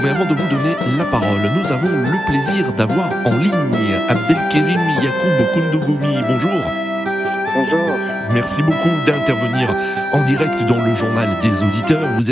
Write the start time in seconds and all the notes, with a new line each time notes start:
Already playing: C3 G3 G4 G5
0.15 F5
0.36 E4 E5, riq
0.57 D4 D5
0.78 E4 E5, riq
0.99 D4 D5
1.20 C3 G3 E4 E5, riq
1.26 D5
1.33 E5
1.44 riq
1.62 F4 F5, riq
1.82 G4 G5, riq
2.04 A4 A5, riq
2.12 A#5
2.19 A5
2.27 A4, riq
2.46 G4 G5, riq
2.69 riq
2.89 F4 F5, riq
3.10 G4 G5, riq
3.29 F4 F5, riq
3.51 D4 D5, riq
3.72 E4 E5, riq
3.94 riq
4.12 F4 F5, riq
4.33 G4 G5, riq
4.37 G5
4.56 G4, riq
4.75 A4 A5, riq
4.96 C4 C5, riq
5.19 riq
5.39 riq
5.47 D5
5.53 C5
5.60 A#4, riq
5.73 C5
5.82 riq
6.01 D4 D5, riq
6.16 F5
6.22 C3 G3 E4 E5
6.44 F5
6.62 E4 E5
6.66 E5
7.06 G4 G5
7.25 G4
7.45 A4 A5
7.67 A4
7.87 G4 G5
8.09 E4 E5
8.29 D4 D5
8.49 D4 D5
8.70 E4 E5
9.13 E4 E5
9.53 G4 G5
9.61 A5
9.67 G4 G5
9.96 G4 G5
10.17 G4
10.32 G4
10.37 F4 F5
10.78 E4 E5
10.99 D4 D5
11.16 F4
11.20 C3 G3 E4 E5
11.40 D4 D5
11.61 E4 E5
11.82 F4 F5
11.99 A4 G5
12.04 G4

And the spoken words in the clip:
Mais avant de vous donner la parole, nous avons le plaisir d'avoir en ligne Abdelkerim Yacoub Kundugumi. Bonjour. Bonjour. Merci beaucoup d'intervenir en direct dans le journal des auditeurs. Vous